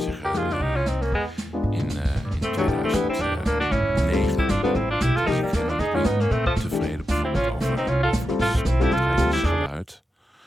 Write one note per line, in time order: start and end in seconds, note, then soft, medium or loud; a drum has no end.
0.08 0.57 F2 medium
0.08 brush sweep soft
0.08 kick soft
0.24 0.38 G4 medium
0.24 0.37 A#4 medium
0.33 0.47 F3 soft
0.33 0.48 A#3 soft
0.33 0.48 D#4 soft
0.33 0.54 F4 medium
0.33 0.48 G4 medium
0.33 0.51 G#4 medium
0.33 snare soft
0.33 hi-hat pedal soft
0.50 0.64 D4 medium
0.50 0.62 F4 medium
0.50 snare soft
0.60 1.09 C2 medium
0.60 0.78 D#4 medium
0.60 0.77 G4 medium
0.60 brush sweep soft
0.60 kick soft
0.75 0.89 C#4 medium
0.75 0.88 F4 medium
0.86 1.03 C4 medium
0.86 1.03 D#4 medium
0.86 snare soft
0.86 hi-hat pedal soft
1.01 1.12 A#3 medium
1.01 1.12 C#4 medium
1.01 snare soft
1.12 1.61 E2 medium
1.12 1.23 G#3 medium
1.12 1.27 B3 medium
1.12 brush sweep soft
1.12 kick soft
1.38 snare soft
1.38 hi-hat pedal soft
1.53 1.88 G#3 medium
1.53 1.88 B3 soft
1.53 1.88 D4 soft
1.53 1.88 F4 medium
1.63 1.88 G#2 medium
1.80 mid tom soft
1.89 2.14 E2 medium
1.89 snare soft
1.89 hi-hat pedal medium
2.05 kick medium
2.05 crash medium
2.15 2.24 A2 medium
2.15 brush sweep soft
2.15 kick soft
2.15 snare soft
2.24 2.32 G2 medium
2.31 2.41 E2 medium
2.31 snare soft
2.41 2.67 G2 medium
2.41 2.56 A3 medium
2.41 2.57 C4 medium
2.41 kick soft
2.41 snare medium
2.41 hi-hat pedal medium
2.57 2.91 E3 medium
2.57 2.70 F#3 medium
2.57 2.92 A3 medium
2.57 2.71 A3 medium
2.57 2.92 D4 medium
2.57 2.92 G4 medium
2.57 snare soft
2.68 2.82 A2 medium
2.68 2.83 G3 medium
2.68 2.83 B3 medium
2.68 brush sweep soft
2.68 kick soft
2.68 snare soft
2.83 2.96 A3 medium
2.83 2.96 C4 medium
2.83 muted upright bass stroke soft
2.93 3.07 F2 medium
2.93 3.07 E3 medium
2.93 3.08 A3 medium
2.93 3.09 B3 medium
2.93 3.08 D4 medium
2.93 3.08 E4 medium
2.93 3.08 G4 medium
2.93 kick soft
2.93 snare medium
2.93 hi-hat pedal medium
3.09 3.23 C4 medium
3.09 3.22 E4 medium
3.09 muted upright bass stroke soft
3.19 3.44 E2 medium
3.19 3.35 D4 medium
3.19 3.35 G4 medium
3.19 brush sweep soft
3.19 kick soft
3.19 snare soft
3.36 3.48 F#3 soft
3.36 3.46 A3 soft
3.44 3.70 D2 medium
3.44 3.59 A#3 medium
3.44 3.59 D4 medium
3.44 kick soft
3.44 snare medium
3.44 hi-hat pedal soft
3.60 3.74 D4 medium
3.60 3.72 F#4 medium
3.60 snare soft
3.71 3.79 A1 medium
3.71 4.13 C#4 medium
3.71 4.12 E4 medium
3.71 brush sweep soft
3.71 kick soft
3.71 snare soft
3.79 3.88 G1 medium
3.88 3.96 E1 medium
3.97 4.22 C#2 medium
3.97 kick soft
3.97 snare medium
3.97 hi-hat pedal medium
4.12 4.47 G3 medium
4.12 4.47 C4 medium
4.12 4.47 F4 medium
4.12 4.47 A4 medium
4.12 snare medium
4.23 4.37 D2 medium
4.23 brush sweep soft
4.23 kick soft
4.23 snare soft
4.38 4.52 E4 medium
4.38 4.50 G4 medium
4.38 muted upright bass stroke soft
4.38 kick medium
4.49 4.63 G1 medium
4.49 4.63 D4 medium
4.49 4.63 F4 medium
4.49 kick soft
4.49 snare medium
4.49 hi-hat pedal medium
4.63 4.73 G3 medium
4.63 4.77 B3 medium
4.63 4.74 C4 medium
4.63 4.78 D4 medium
4.63 4.74 F4 medium
4.63 4.74 A4 medium
4.63 muted upright bass stroke soft
4.63 snare soft
4.75 5.00 A1 medium
4.75 4.89 C4 medium
4.75 4.91 E4 medium
4.75 brush sweep soft
4.75 kick soft
4.75 snare soft
4.90 5.04 D4 medium
4.90 5.04 F4 medium
5.01 5.15 B1 medium
5.01 5.17 E4 medium
5.01 5.18 G4 medium
5.01 kick soft
5.01 snare medium
5.01 hi-hat pedal medium
5.15 5.28 F4 loud
5.15 5.31 A4 medium
5.15 muted upright bass stroke soft
5.15 snare soft
5.25 5.41 C2 medium
5.25 5.40 F3 medium
5.25 5.40 A#3 medium
5.25 5.40 D#4 medium
5.25 5.42 D#4 medium
5.25 5.41 G4 medium
5.25 5.43 G4 medium
5.25 brush sweep soft
5.25 kick soft
5.25 snare soft
5.42 5.56 G3 medium
5.42 5.55 A#3 medium
5.42 muted upright bass stroke soft
5.52 5.78 D#2 medium
5.52 5.70 A#3 medium
5.52 5.71 D4 medium
5.52 kick soft
5.52 snare medium
5.52 hi-hat pedal medium
5.68 5.81 D4 medium
5.68 5.81 F4 medium
5.68 snare soft
5.79 6.04 F2 medium
5.79 5.96 D#4 medium
5.79 5.96 G#4 medium
5.79 brush sweep soft
5.79 kick soft
5.79 snare soft
5.93 6.03 D#3 medium
5.93 6.03 G#3 medium
5.93 6.04 C#4 medium
5.93 6.07 C#4 medium
5.93 6.04 F4 medium
5.93 6.06 F4 medium
6.04 6.30 G#2 medium
6.04 6.22 B3 medium
6.04 6.23 D#4 medium
6.04 kick soft
6.04 snare medium
6.04 hi-hat pedal medium
6.20 6.33 A#3 medium
6.20 6.33 C#4 medium
6.20 snare soft
6.31 6.56 A#2 medium
6.31 6.46 A3 medium
6.31 6.46 C4 medium
6.31 brush sweep medium
6.31 kick soft
6.31 snare soft
6.46 6.53 F3 medium
6.46 6.56 A3 medium
6.46 kick medium
6.56 6.71 A2 medium
6.56 kick soft
6.56 snare medium
6.56 hi-hat pedal soft
6.71 6.81 E3 medium
6.71 6.81 A3 medium
6.71 6.82 D4 medium
6.71 6.82 G4 medium
6.71 muted upright bass stroke soft
6.82 6.97 F2 medium
6.82 brush sweep medium
6.82 kick soft
6.82 snare soft
6.98 muted upright bass stroke soft
7.08 7.34 D2 medium
7.08 7.24 D4 medium
7.08 7.23 F4 medium
7.08 kick soft
7.08 snare medium
7.08 hi-hat pedal medium
7.24 7.37 C4 medium
7.24 7.36 E4 medium
7.34 7.60 A1 medium
7.34 7.50 C#4 medium
7.34 7.50 F4 medium
7.34 brush sweep soft
7.34 kick soft
7.34 snare soft
7.50 7.63 F3 soft
7.50 7.64 A3 soft
7.61 7.75 C2 medium
7.61 7.76 A3 medium
7.61 7.76 C4 medium
7.61 kick soft
7.61 snare medium
7.61 hi-hat pedal soft
7.76 7.90 C4 medium
7.76 7.90 D#4 medium
7.76 muted upright bass stroke soft
7.76 snare soft
7.87 8.12 C2 medium
7.87 8.02 C#4 medium
7.87 8.03 F4 medium
7.87 brush sweep soft
7.87 kick soft
7.87 snare soft
8.03 8.09 F4 loud
8.03 8.13 A4 medium
8.13 8.27 A#1 medium
8.13 kick soft
8.13 snare medium
8.13 hi-hat pedal medium
8.28 8.38 G3 medium
8.28 8.38 C4 medium
8.28 8.38 F4 medium
8.28 8.38 A4 medium
8.28 muted upright bass stroke soft
8.28 snare soft
8.39 8.64 A1 medium
8.39 8.54 F4 medium
8.39 8.54 A4 medium
8.39 brush sweep medium
8.39 kick soft
8.39 snare soft
8.54 8.69 A3 medium
8.54 8.67 C4 medium
8.54 kick medium
8.65 8.90 B1 medium
8.65 8.84 C4 medium
8.65 8.83 E4 medium
8.65 snare medium
8.65 hi-hat pedal medium
8.80 8.90 G3 medium
8.80 8.90 C4 medium
8.80 8.94 E4 medium
8.80 8.90 F4 medium
8.80 8.95 G4 medium
8.80 8.90 A4 medium
8.80 snare soft
8.91 9.16 C2 medium
8.91 9.32 F4 loud
8.91 9.33 A4 medium
8.91 brush sweep soft
8.91 kick soft
8.91 snare soft
9.17 9.43 D2 medium
9.17 9.31 G3 medium
9.17 9.31 C4 medium
9.17 9.31 F4 medium
9.17 9.31 G4 medium
9.17 kick soft
9.17 snare medium
9.17 hi-hat pedal medium
9.26 snare soft
9.33 9.46 E4 medium
9.33 9.46 G4 medium
9.33 snare soft
9.44 9.66 E2 medium
9.44 9.66 D4 medium
9.44 9.66 G#4 medium
9.44 brush sweep soft
9.44 kick soft
9.44 snare soft